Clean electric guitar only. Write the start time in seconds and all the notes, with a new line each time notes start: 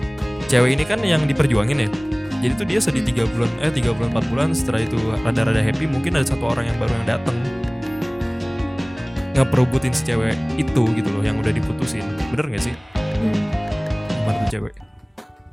Already playing: G#3 G#4 C5
0.02 D#4
0.21 G#4
0.40 D#4
0.60 G#4
0.79 G#3
0.99 F4
1.17 D#4
1.35 C5
1.54 F4
1.74 D#4
1.93 F4
2.13 D#4
2.32 G#3
2.51 F4
2.68 D#4
2.87 C5
3.06 D#4
3.16 F4
3.26 D#4
3.45 F4
3.64 D#4
3.82 C#3
4.01 D#4
4.21 C4
4.40 G#4
4.59 D#4
4.79 C4
4.98 D#4
5.17 C4
5.37 C#3
5.55 D#4
5.75 C4
5.94 G#4
6.12 D#4
6.50 D#4
6.69 C4
6.87 F#3
7.06 C#4
7.26 A#3
7.44 F4
7.64 C#4
7.83 A#3
8.02 C#4
8.20 A#3
8.59 C#4
8.78 A#3
8.97 D#4
9.07 F4
9.16 C#4
9.35 A#3
9.55 C#4
9.74 D#3
9.93 D#3
10.12 C#4
10.31 A#3
10.50 G4
10.68 C#4
10.87 A#3
11.06 C#4
11.25 A#3
11.44 D#3
11.63 C#4
11.82 A#3
12.00 F4
12.09 G4
12.95 G#2 D#4
13.15 G#3
13.34 D#4
13.53 C4
13.72 D#3
13.91 D#4
14.09 C4
14.29 D#4
14.47 G#2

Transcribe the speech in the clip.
cewek ini kan yang diperjuangin ya. Jadi tuh dia sedih Hmm. tiga bulan eh tiga bulan 4 bulan setelah itu rada-rada happy mungkin ada satu orang yang baru yang dateng. Ngeperubutin si cewek itu gitu loh yang udah diputusin. Bener gak sih? Hmm. gimana tuh cewek?